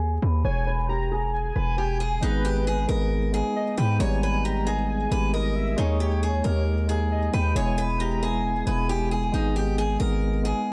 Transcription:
Already playing: D#2 G#4
0.22 D#2 B4
0.45 E1 C#5 G#5
0.67 B4
0.89 G4 A#5
1.11 G#4
1.33 G#5
1.56 E1 B4
1.78 G4
2.00 G#4
2.21 G#1 G#3 B3 D#4 G#4 B4
2.45 G4
2.67 G#4
2.87 G#1 G#3 B3 D#4 G#4 A#4
3.32 G#3 B3 D#4 G#4
3.56 D#5
3.77 G#2 B4 G5
3.99 G#1 G3 G#3 B3 D#4 C#5 G#5
4.23 B4
4.45 G4 A#5
4.65 G#3 B3 D#4 G#4
4.89 G#5
5.09 G#1 G#3 B3 D#4 G4 B4
5.34 A#4 D#5
5.56 E5
5.76 D#2 G#3 A#3 D#4 G#4 C#5
6.00 G4
6.23 G#4
6.43 D#2 G#3 A#3 D#4 G4 A#4
6.87 G#3 A#3 D#4 G#4
7.11 D#5
7.33 D#2 B4 G5
7.54 E1 G#3 B3 E4 G#4 C#5 G#5
7.78 B4
8.00 G4 A#5
8.21 G#3 B3 E4 G#4
8.45 G#5
8.65 E1 G#3 B3 E4 G#4 B4
8.89 G4
9.11 G#4
9.32 G#1 G#3 B3 D#4 G#4
9.56 G4
9.78 G#4
9.99 G#1 G#3 B3 D#4 G#4 A#4
10.43 G#3 B3 D#4 G#4

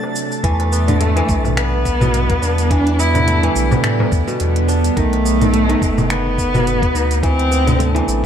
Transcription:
Already playing: C3 F#3 A3 D4 A5
0.03 darbuka ka
0.16 cabasa
0.32 cabasa
0.44 E2 D3 E3 G3 A3 B3 E4, kick, closed hi-hat, cabasa
0.60 closed hi-hat, darbuka tek
0.72 B3, cabasa
0.88 D3, closed hi-hat, mid tom, cabasa
1.00 A3, closed hi-hat, cabasa
1.16 E3, closed hi-hat, darbuka ka
1.29 B1, kick, cabasa
1.45 mid tom, darbuka ka, darbuka dum, cabasa
1.57 B3, finger snap, closed hi-hat, cabasa
1.86 kick, cabasa
2.01 B2, mid tom, darbuka ka, darbuka dum, cabasa
2.14 closed hi-hat, cabasa
2.30 kick, closed hi-hat
2.42 E2 D4, cabasa
2.58 closed hi-hat, cabasa
2.70 E3 D4, kick, closed hi-hat, cabasa
2.87 closed hi-hat
2.99 B3 E4, cabasa
3.14 D3, closed hi-hat, mid tom, darbuka dum, cabasa
3.27 A3, closed hi-hat, cabasa
3.43 E3, closed hi-hat, darbuka ka
3.56 B1, cabasa
3.71 mid tom, darbuka ka, darbuka dum, cabasa
3.84 A2, finger snap, closed hi-hat, cabasa
3.99 mid tom, darbuka tek
4.12 E2, kick, cabasa
4.28 B2, cabasa
4.40 E2, closed hi-hat, cabasa
4.56 closed hi-hat
4.68 D4, cabasa
4.84 closed hi-hat, cabasa
4.97 B1 D#3 A3 D#4, kick, closed hi-hat, cabasa
5.13 closed hi-hat, darbuka tek
5.25 B3, cabasa
5.41 D#3, closed hi-hat, mid tom, cabasa
5.53 A3, closed hi-hat, cabasa
5.69 D#3, closed hi-hat, darbuka ka
5.82 F#1, kick, cabasa
5.98 mid tom, darbuka ka, darbuka dum, cabasa
6.10 B3, finger snap, closed hi-hat, cabasa
6.38 kick, cabasa
6.54 B2, mid tom, darbuka ka, darbuka dum, cabasa
6.67 closed hi-hat, cabasa
6.82 kick, closed hi-hat
6.94 D2 D#4, cabasa
7.11 closed hi-hat, cabasa
7.23 E3 F#3 A3 C4 D4, kick, closed hi-hat, cabasa
7.39 closed hi-hat
7.51 B3, cabasa
7.66 D3, closed hi-hat, mid tom, darbuka dum, cabasa
7.79 A3, closed hi-hat, cabasa
7.95 E3, closed hi-hat, darbuka ka
8.08 A1, cabasa

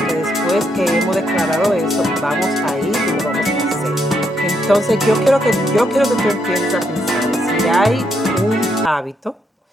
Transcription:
Already playing: A3 C#4 E4 F#4 G#4 E5 G#5
0.09 kick, closed hi-hat, shaker
0.23 A3 E4 G#4, shaker
0.35 open hi-hat, shaker
0.49 closed hi-hat, shaker
0.61 kick, closed hi-hat, shaker
0.75 high conga, shaker
0.86 F#1 A3 C#4 E4 G#4, open hi-hat, shaker
1.01 F#1, closed hi-hat, shaker
1.13 muted clean electric guitar stroke, kick, closed hi-hat, shaker
1.27 A3 E4 F#4, shaker
1.38 open hi-hat, high conga, shaker
1.53 closed hi-hat, shaker
1.63 F#1 A3 C#4 E4 G#4 F#5, kick, closed hi-hat, shaker
1.79 shaker
1.91 open hi-hat, shaker
2.04 F#1 A3 E4 B4, closed hi-hat, high conga, low conga, shaker
2.16 kick, closed hi-hat, shaker
2.30 A3 E4 G#4, shaker
2.42 open hi-hat, shaker
2.56 closed hi-hat, shaker
2.68 kick, closed hi-hat, shaker
2.81 high conga, shaker
2.93 F#1 A3 E4 G#4 C#5, open hi-hat, shaker
3.08 B1 D5, closed hi-hat, shaker
3.20 E5, muted clean electric guitar stroke, kick, closed hi-hat, shaker
3.34 F#1 A3 E4 B4, shaker
3.45 A3 C#4 D4 F#4 A4 B4 C#5 F#5 B5, open hi-hat, high conga, shaker
3.60 closed hi-hat, shaker
3.71 B1 D3 F#4 A4 C#5, kick, closed hi-hat, shaker
3.85 shaker
3.97 open hi-hat, shaker
4.11 B1 C#4 D4 A4, closed hi-hat, high conga, low conga, shaker
4.23 kick, closed hi-hat, shaker
4.37 C#4 D4 E4, shaker
4.49 open hi-hat, shaker
4.63 closed hi-hat, shaker
4.75 kick, closed hi-hat, shaker
4.89 high conga, shaker
5.00 B1 D3 C#4 D4 F#4 A4 B4 C#5, open hi-hat, shaker
5.15 B1, closed hi-hat, shaker
5.26 muted clean electric guitar stroke, kick, closed hi-hat, shaker
5.41 C#4 D4 E4, shaker
5.53 open hi-hat, high conga, shaker
5.67 closed hi-hat, shaker
5.78 C#2 B3 D4 F4 A4 F5, kick, closed hi-hat, shaker
5.93 shaker
6.04 open hi-hat, shaker
6.18 C#2 B3 D4 F4 A4, closed hi-hat, high conga, low conga, shaker
6.30 kick, closed hi-hat, shaker
6.44 B3 D4 F4 B4, shaker
6.56 open hi-hat, shaker
6.70 closed hi-hat, shaker
6.82 kick, closed hi-hat, shaker
6.96 high conga, shaker
7.07 C#2 B3 D4 F4 A4, open hi-hat, shaker
7.21 B3 D4 F4 A4, closed hi-hat, shaker
7.33 G#5, muted clean electric guitar stroke, kick, closed hi-hat, shaker
7.47 B3 D4 F4 A4 F5, shaker
7.59 open hi-hat, high conga, shaker
7.74 closed hi-hat, shaker
7.85 F#1 A3 C#4 E4 G#4 F#5 G#5 E6, kick, closed hi-hat, mid tom, shaker
7.99 muted conga, shaker
8.11 open hi-hat, shaker
8.25 F#1 A3 E4 G#4, closed hi-hat, muted conga, high conga, low conga, shaker
8.37 kick, closed hi-hat, mid tom, shaker
8.51 A3 E4 F#4, shaker
8.63 open hi-hat, muted conga, shaker
8.77 closed hi-hat, shaker

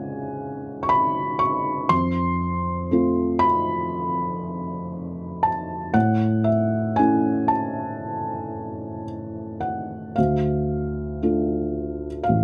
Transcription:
Already playing: C#3 G#3 C#4 F4 F#5 G#5
0.83 C#6
0.89 B5
1.39 C#6
1.89 F2 C6
2.91 A3 C4 F4
3.39 B5
5.43 A5
5.94 A2 F#5
6.44 E5
6.96 A3 C#4 E4 G#5
7.48 A5
9.60 F#5
10.16 D2 F5
11.22 A3 D4 F4
12.23 F5
12.29 A1

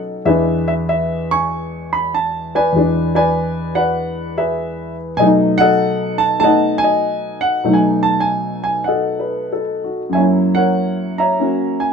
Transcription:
Already playing: B2 F#3 A3 C#4 D#4 A4 D#5
0.25 E2 E3 G#3 D4 G#4 B4 E5
0.68 E5
0.89 E5
1.31 G#5 C#6
1.93 B5
2.14 A5
2.55 B4 D5 G#5
2.73 E2 E3 G#3
2.78 D4
3.15 B4 D5 G#5
3.75 B4 D5 F#5
4.38 G#4 B4 E5
5.17 B2 F#3 A3 D#5 G#5
5.22 D#4
5.58 A4 D#5 F#5
6.18 A5
6.40 A3 B3 D#4 F#5 A5
6.44 D#5
6.78 G#5
6.84 D#5
7.41 F#5
7.64 B2 F#3 A3 D#4
7.74 G#5
8.03 A5
8.20 G#5
8.64 G#5
8.84 D#5 F#5
8.89 A4
9.20 B4
9.53 A4
9.84 F#4
10.10 F#2 F#3 G#5
10.15 A#3 C#5 E5
10.21 E4
10.55 A#4 C#5 F#5
11.18 C#5 E5 A#5
11.40 A#3 C#4 F#4
11.80 G#5

